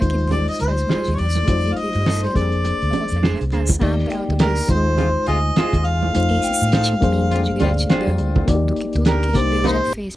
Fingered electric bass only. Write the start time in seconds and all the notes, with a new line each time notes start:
0.02 D#2
0.62 D2
1.08 D#2
1.20 E2
1.48 F2
1.95 G2
2.36 F2
2.83 D2
3.12 F2
3.41 C2
3.54 D2
3.82 D#2
4.29 D2
4.69 D#2
5.28 D2
5.74 D#2
5.87 E2
6.16 F2
6.62 A2
7.02 F2
7.61 D2
8.07 F2
8.20 D2
8.48 D#2
8.95 D2
9.36 C2